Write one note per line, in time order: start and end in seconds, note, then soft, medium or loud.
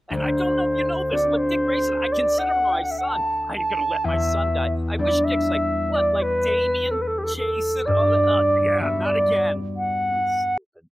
0.10 4.00 D2 soft
0.10 1.14 C5 medium
1.11 4.11 C4 soft
1.11 4.00 D4 soft
1.11 4.00 F#4 soft
1.11 1.29 D5 medium
1.29 1.39 D5 soft
1.37 2.14 C5 medium
2.12 2.40 D5 medium
2.38 2.74 F#5 medium
2.72 2.84 G5 medium
2.82 2.92 F#5 medium
2.91 3.00 E5 medium
2.98 3.10 F#5 medium
3.08 3.55 A5 medium
3.56 4.06 A5 medium
4.04 7.91 E2 soft
4.04 4.73 E5 medium
4.99 7.91 G3 soft
4.99 7.82 D4 soft
4.99 7.82 E4 soft
4.99 5.26 D5 medium
5.24 5.96 E5 medium
5.95 6.23 D5 medium
6.22 6.93 B4 medium
6.91 7.03 A4 medium
7.02 7.09 B4 soft
7.07 7.20 A4 medium
7.18 7.25 G4 soft
7.24 7.37 A4 medium
7.37 7.87 A4 medium
7.86 10.58 G2 medium
7.86 8.81 D5 medium
8.80 10.58 G3 soft
8.80 10.58 B3 soft
8.80 10.58 F#4 soft
8.80 9.07 E5 medium
9.06 9.52 D5 medium
9.77 10.58 F#5 medium